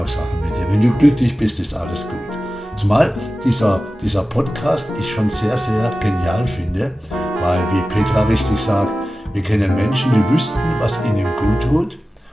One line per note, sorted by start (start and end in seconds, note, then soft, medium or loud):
0.04 0.62 A#1 medium
0.04 0.41 G#4 loud
0.41 0.48 A#4 medium
0.49 0.73 G#3 medium
0.49 0.73 A#3 soft
0.49 0.73 D#4 soft
0.49 0.73 F4 medium
0.49 0.74 A#4 medium
0.74 1.15 G#4 medium
0.94 1.23 A#1 medium
0.94 1.18 G#3 soft
0.94 1.18 A#3 soft
0.94 1.18 D4 soft
0.94 1.18 F4 medium
1.38 1.96 D#2 medium
1.83 2.07 F#3 medium
1.83 2.08 A#3 soft
1.83 2.08 D#4 medium
1.83 2.08 F4 medium
1.83 2.08 F#4 medium
2.07 2.29 G#4 medium
2.28 2.51 F#3 medium
2.28 2.51 A#3 soft
2.28 2.52 D#4 medium
2.28 2.52 F4 medium
2.28 2.63 A#4 medium
2.63 2.83 F#4 medium
2.72 3.28 G#1 medium
3.15 3.38 G#3 medium
3.15 3.38 B3 medium
3.15 3.39 D#4 soft
3.15 3.38 F#4 medium
3.15 3.37 G#4 medium
3.37 3.59 A#4 medium
3.59 3.82 G#3 medium
3.59 3.82 B3 medium
3.59 3.82 D#4 soft
3.59 3.82 F#4 medium
3.59 3.93 B4 medium
3.93 4.12 G#4 medium
4.02 4.59 A#1 medium
4.44 4.68 F3 medium
4.44 4.68 A#3 soft
4.44 4.69 D4 soft
4.44 4.69 F4 medium
4.44 4.68 F#4 medium
4.67 4.89 G#4 medium
4.88 5.12 F3 medium
4.88 5.12 A#3 medium
4.88 5.12 D4 medium
4.88 5.12 F4 medium
4.88 5.19 A#4 medium
5.18 5.33 G#4 medium
5.32 5.77 D#2 medium
5.32 6.41 F#4 medium
5.77 6.01 F#3 medium
5.77 6.01 A#3 soft
5.77 6.01 D#4 soft
5.77 6.01 F4 medium
6.00 6.19 F#2 medium
6.21 6.43 F2 medium
6.21 6.45 F#3 medium
6.21 6.46 A#3 medium
6.21 6.46 D#4 medium
6.21 6.46 F4 medium
6.45 6.64 D#2 soft
6.68 7.24 D#2 medium
7.10 7.33 F#3 medium
7.10 7.33 A#3 medium
7.10 7.34 D#4 medium
7.10 7.33 D#4 medium
7.10 7.34 F4 medium
7.10 7.35 F#4 medium
7.34 7.53 F4 medium
7.34 7.55 G#4 loud
7.54 7.77 F#3 medium
7.54 7.77 A#3 medium
7.54 7.77 D#4 medium
7.54 7.77 F4 medium
7.54 7.85 F#4 medium
7.54 7.86 A#4 loud
7.90 7.98 D#4 medium
7.90 7.99 F#4 medium
7.97 8.52 C2 medium
7.97 8.29 E4 medium
7.97 8.32 A4 loud
8.31 8.40 E4 medium
8.31 8.41 G4 medium
8.40 8.63 G3 medium
8.40 8.63 A#3 medium
8.40 8.63 C4 medium
8.40 8.62 C4 medium
8.40 8.62 E4 medium
8.40 8.64 F#4 medium
8.64 9.04 C4 medium
8.64 9.03 E4 medium
8.82 9.05 G3 medium
8.82 9.05 A#3 medium
8.82 9.06 C4 medium
8.82 9.06 E4 medium
9.25 9.82 F2 medium
9.69 9.91 A3 medium
9.69 9.92 C4 medium
9.69 9.90 C4 medium
9.69 9.91 D#4 medium
9.69 9.92 F4 medium
9.91 9.96 D#4 medium
9.91 9.96 G4 medium
9.96 10.01 A4 medium
10.01 10.11 D#4 medium
10.01 10.12 G4 medium
10.11 10.35 A3 medium
10.11 10.35 C4 medium
10.11 10.35 D#4 medium
10.11 10.43 F4 medium
10.11 10.35 F4 medium
10.11 10.46 A4 medium
10.46 10.55 D4 medium
10.46 10.54 F4 medium
10.55 11.12 A#1 medium
10.55 10.87 F4 medium
10.55 10.90 G#4 loud
10.91 11.00 F#4 medium
10.91 11.00 A#4 medium
10.98 11.22 G#3 medium
10.98 11.22 A#3 medium
10.98 11.23 D#4 medium
10.98 11.23 F4 medium
10.98 11.12 F4 medium
10.98 11.11 A#4 medium
11.24 11.64 F4 medium
11.24 11.64 G#4 medium
11.43 11.72 A#1 loud
11.43 11.67 G#3 medium
11.43 11.67 A#3 medium
11.43 11.67 D4 medium
11.43 11.67 F4 medium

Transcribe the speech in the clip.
auch Sachen mit dir. Wenn du glücklich bist, ist alles gut. Zumal dieser, dieser Podcast ich schon sehr, sehr genial finde, weil, wie Petra richtig sagt, wir kennen Menschen, die wüssten, was ihnen gut tut